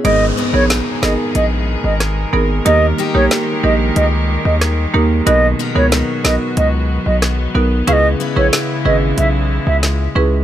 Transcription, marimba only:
X:1
M:4/4
L:1/16
Q:1/4=92
K:G#m
V:1 name="Marimba"
[B,DGA]3 [B,DGA] z2 [B,DGA] z6 z [B,DGA] z | [A,D=GA]3 [A,DGA] z2 [A,DGA] z6 z [A,DGA] z | [B,DFA]3 [B,DFA] z2 [B,DFA] z6 z [B,DFA] z | [CEGB]3 [CEGB] z2 [CEGB] z6 z [CEGB] z |]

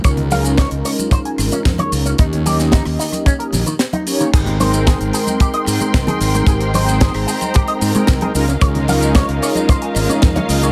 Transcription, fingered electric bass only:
X:1
M:4/4
L:1/16
Q:1/4=112
K:Ab
V:1 name="Fingered electric bass" clef=bass
D,,4- D,, D,, z4 A,,, z F,, z D,,2 | E,,4- E,, E,, z4 B,,, z4 z | A,,,4- A,,, A,,, z4 A,, z C,, z A,,,2 | A,,,4- A,,, A,,, z4 A,, z C,, z D,,2 |
D,,4- D,, D,, z4 A,,, z F,, z D,,2 |]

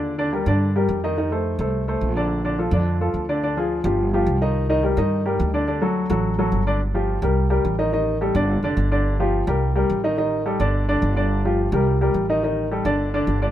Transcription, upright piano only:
X:1
M:4/4
L:1/8
Q:1/4=213
K:Gm
V:1 name="Upright piano"
[D,Dd] [D,Dd] [G,GB] [D,Dd]2 [G,GB]2 [E,Ee] | [E,Ee] [A,Ac]2 [A,Ac]2 [A,Ac]2 [D,Dd]- | [D,Dd] [D,Dd] [F,FA] [D,Dd]2 [F,FA]2 [D,Dd] | [D,Dd] [F,F_A]2 [F,FG]2 [F,FG]2 [E,Ee]- |
[E,Ee] [E,Ee] [G,GB] [E,Ee]2 [G,GB]2 [D,Dd] | [D,Dd] [^F,^FA]2 [F,FA]2 [F,FA]2 [D,Dd] | z [F,FG]2 [G,GB]2 [G,GB]2 [E,Ee] | [E,Ee]2 [G,GA] [D,Dd]2 [D,Dd]2 [D,Dd]- |
[D,Dd] [F,FG]2 [G,GB]2 [G,GB]2 [E,Ee] | [E,Ee]2 [G,GA] [D,Dd]2 [D,Dd]2 [D,Dd]- | [D,Dd] [F,FG]2 [G,GB]2 [G,GB]2 [E,Ee] | [E,Ee]2 [G,GA] [D,Dd]2 [D,Dd]2 [D,Dd] |]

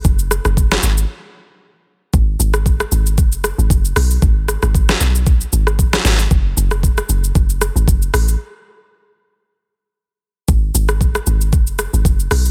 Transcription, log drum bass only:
X:1
M:4/4
L:1/16
Q:"Swing 16ths" 1/4=115
K:G#phr
V:1 name="Log drum bass" clef=bass
F,,,3 F,,,3 G,,,2 z8 | G,,,2 G,,,4 G,,,2 F,,,3 G,,, F,,,2 B,,,2 | G,,,3 G,,,3 B,,,4 G,,,4 G,,,2 | F,,,2 F,,,4 F,,,2 F,,,3 G,,, F,,,2 A,,,2 |
z16 | G,,,2 G,,,4 G,,,2 F,,,3 G,,, F,,,2 B,,,2 |]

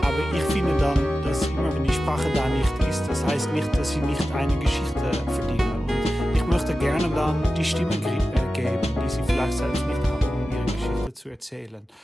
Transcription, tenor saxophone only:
X:1
M:4/4
L:1/8
Q:"Swing" 1/4=130
K:F#
V:1 name="Tenor saxophone"
A =G6 z | F G2 F D C B, D- | D2 z6 | F G2 F D F E D- |
D2 z6 | E =D2 D2 z E2 |]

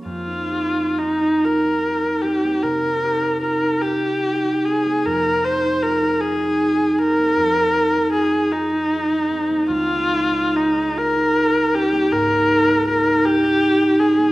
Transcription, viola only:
X:1
M:12/8
L:1/8
Q:3/8=51
K:Fm
V:1 name="Viola"
F2 E B2 G B2 B G2 A | B c B A2 B3 A E3 | F2 E B2 G B2 B G2 A |]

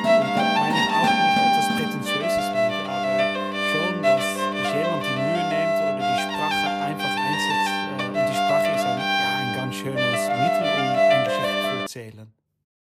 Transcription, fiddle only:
X:1
M:6/8
L:1/16
Q:3/8=121
K:Gdor
V:1 name="Fiddle"
e2 f2 g2 a2 b2 a2 | g8- g2 z2 | d2 e2 f2 e2 d2 f2 | e2 d2 c2 d4- d/2 z3/2 |
e2 d2 c2 d3/2 f/2 e2 c2 | d2 e2 f2 e4- e/2 z3/2 | f2 g3/2 b/2 a2 g2 f2 z2 | g2 a2 b2 a2 g2 z2 |
d2 e2 f2 e2 d e f2 | g8 z4 | d2 e2 f2 e2 d2 f2 | e2 d2 c2 d4- d/2 z3/2 |]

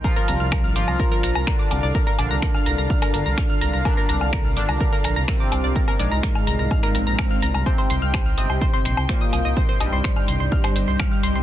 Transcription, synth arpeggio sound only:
X:1
M:4/4
L:1/16
Q:1/4=126
K:Bbmix
V:1 name="Synth arpeggio sound"
[Bb] [Bb] [bb'] f' [Bb] f' d' [bb'] [Bb] [Bb] [bb'] [bb'] [Bb] d' d' [dd'] | [Bb] [Bb] [dd'] [bb'] [Bb] f' [bb'] [bb'] f' [Bb] [Bb] [bb'] f' f' [bb'] [bb'] | [Bb] [Bb] [bb'] f' [Bb] f' d' [bb'] [Bb] [Bb] [bb'] [bb'] [Bb] d' d' [dd'] | [Bb] [Bb] [dd'] [bb'] [Bb] f' [bb'] [bb'] f' [Bb] [Bb] [bb'] f' f' [bb'] [bb'] |
[cc'] [cc'] c' f' [cc'] f' e' c' [cc'] [cc'] c' c' [cc'] e' e' [ee'] | [cc'] [cc'] [ee'] c' [cc'] f' c' c' f' [cc'] [cc'] c' f' f' c' c' |]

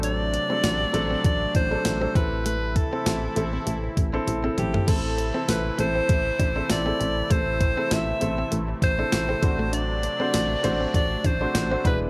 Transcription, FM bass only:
X:1
M:4/4
L:1/8
Q:"Swing 16ths" 1/4=99
K:Ador
V:1 name="FM bass" clef=bass
A,,,2 A,,, A,,, A,,, A,,, A,,, A,,,- | A,,,2 A,,, A,,, A,,, A,,, A,,, A,,, | A,,,2 A,,, A,,, A,,, A,,, A,,, A,,, | A,,,2 A,,, A,,, A,,, A,,, A,,, A,,,- |
A,,,2 A,,, A,,, A,,, A,,, A,,, E,,, |]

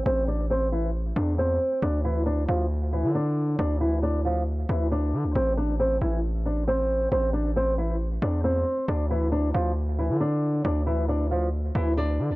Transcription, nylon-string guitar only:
X:1
M:4/4
L:1/8
Q:1/4=136
K:Ddor
V:1 name="Nylon-string guitar"
[Cc] [Dd] [Cc] [E,E] z [Dd] [Cc]2 | [Dd] [E,E] [Dd] [F,F] z [E,E] [Dd]2 | [Dd] [E,E] [Dd] [F,F] z [E,E] [Dd]2 | [Cc] [Dd] [Cc] [E,E] z [Dd] [Cc]2 |
[Cc] [Dd] [Cc] [E,E] z [Dd] [Cc]2 | [Dd] [E,E] [Dd] [F,F] z [E,E] [Dd]2 | [Dd] [E,E] [Dd] [F,F] z [E,E] [Dd]2 |]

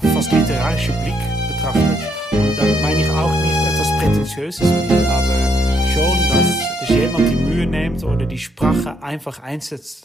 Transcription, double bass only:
X:1
M:4/4
L:1/8
Q:1/4=105
K:Eb
V:1 name="Double bass" clef=bass
E,, B,,,4- B,,, E,, z | A,,, E,,4- E,, A,,, z | F,, C,,4- C,, F,, z | B,,, F,,,3 B,,, z F,,, z |]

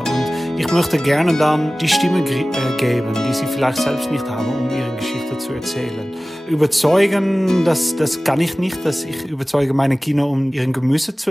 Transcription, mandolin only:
X:1
M:3/4
L:1/8
Q:1/4=97
K:E
V:1 name="Mandolin"
g2 e e f2 | g2 e2 e2 | d4 z2 | z6 |
z6 |]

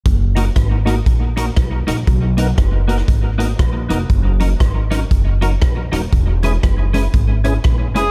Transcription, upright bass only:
X:1
M:4/4
L:1/8
Q:"Swing" 1/4=118
K:F#mix
V:1 name="Upright bass" clef=bass
F,,,2 G,,,2 A,,,2 B,,, A,,, | B,,,2 F,,,2 G,,,2 A,,, ^E,,, | F,,,2 G,,,2 F,,,2 A,,, D,,, | E,,,2 F,,,2 G,,,2 A,,, ^E,,, |]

